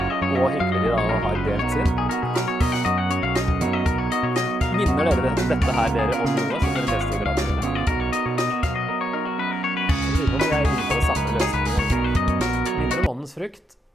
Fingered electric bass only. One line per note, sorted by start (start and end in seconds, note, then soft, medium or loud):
0.22 0.44 F#2 medium
0.60 0.82 F#2 medium
0.85 1.18 A#1 medium
1.23 1.61 F#1 medium
1.61 1.83 B1 medium
1.86 2.07 B1 medium
2.23 2.45 B2 medium
2.61 2.82 B2 medium
2.86 3.19 F#2 medium
3.23 3.61 B1 medium
3.60 3.82 F#2 medium
3.86 4.08 B1 medium
4.23 4.45 B2 medium
4.61 4.83 B2 medium
4.86 5.19 F#2 medium
5.24 5.62 B1 medium
5.62 5.84 C#2 medium
5.86 6.09 C#2 medium
6.24 6.46 C#3 medium
6.62 6.84 C#3 medium
6.88 7.21 G#1 medium
7.25 7.62 C#2 medium
7.62 7.85 G#1 medium
7.87 8.09 B1 medium
8.26 8.48 B2 medium
8.63 8.86 B2 medium
9.89 10.11 C#2 loud
10.27 10.38 G#1 medium
10.52 10.74 C#2 medium
10.90 11.01 C#2 medium
11.16 11.49 C#2 medium
11.53 11.75 C#2 medium
11.77 11.89 C#2 medium
11.90 12.12 B1 loud
12.15 12.37 F#2 medium
12.40 12.62 A#1 medium
12.78 12.89 B1 medium
13.03 13.06 F#2 medium